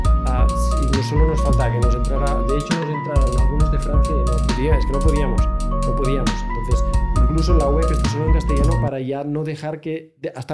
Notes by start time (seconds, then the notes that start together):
Already playing: A#3
0.05 A#1 C#3 G#3 F4 D#5 D#6, kick, closed hi-hat
0.27 closed hi-hat
0.38 A#1 C#5 C#6, kick
0.49 C#5 C#6, closed hi-hat
0.71 D#5 D#6, closed hi-hat
0.77 closed hi-hat
0.82 closed hi-hat
0.88 closed hi-hat
0.93 A#2 A#5 A#6, snare, clap, closed hi-hat
1.16 A#1 B5 B6, kick
1.38 C#5 C#6, closed hi-hat
1.45 A#2, kick, closed hi-hat
1.53 closed hi-hat
1.60 A#5 A#6, closed hi-hat
1.82 F#1 F#3 D#5 D#6, kick, closed hi-hat
2.05 closed hi-hat
2.16 C#5 C#6
2.27 C#5 C#6, closed hi-hat
2.49 D#5 D#6, closed hi-hat
2.60 closed hi-hat
2.71 A#5 A#6, snare, clap, closed hi-hat
2.82 cross-stick
2.94 B5 B6
3.16 F#1 C#5 C#6, kick, closed hi-hat
3.21 closed hi-hat
3.27 closed hi-hat
3.32 closed hi-hat
3.38 F#1 A#5 A#6, kick, closed hi-hat
3.60 D#1 D#4 D#5 D#6, kick, closed hi-hat
3.82 closed hi-hat
3.93 A#1 C#5 C#6, kick
4.05 C#5 C#6, closed hi-hat
4.27 D#5 D#6, closed hi-hat
4.32 closed hi-hat
4.38 closed hi-hat
4.44 closed hi-hat
4.49 F1 A#5 A#6, snare, clap, closed hi-hat
4.60 A#1
4.71 D#1 B5 B6, kick
4.94 C#5 C#6, closed hi-hat
5.01 D#1, kick, closed hi-hat
5.08 closed hi-hat
5.16 A#5 A#6, closed hi-hat
5.38 D#1 F4 D#5 D#6, kick, closed hi-hat
5.60 closed hi-hat
5.71 C#5 C#6
5.82 C#5 C#6, closed hi-hat
6.05 D#5 D#6, closed hi-hat
6.27 A#5 A#6, snare, clap, closed hi-hat
6.50 B5 B6
6.71 D#1 C#5 C#6, kick, closed hi-hat
6.94 D#1 A#5 A#6, kick, closed hi-hat
7.16 A#1 G#3 A#3 D#5 D#6, kick, closed hi-hat
7.38 closed hi-hat
7.49 A#1 C#5 C#6, kick
7.60 C#5 C#6, closed hi-hat
7.82 D#5 D#6, closed hi-hat
7.88 closed hi-hat
7.94 closed hi-hat
7.99 closed hi-hat
8.05 A#2 A#5 A#6, snare, clap, closed hi-hat
8.27 A#1 B5 B6, kick
8.49 C#5 C#6, closed hi-hat
8.57 A#2, kick, closed hi-hat
8.64 closed hi-hat
8.71 A#5 A#6, closed hi-hat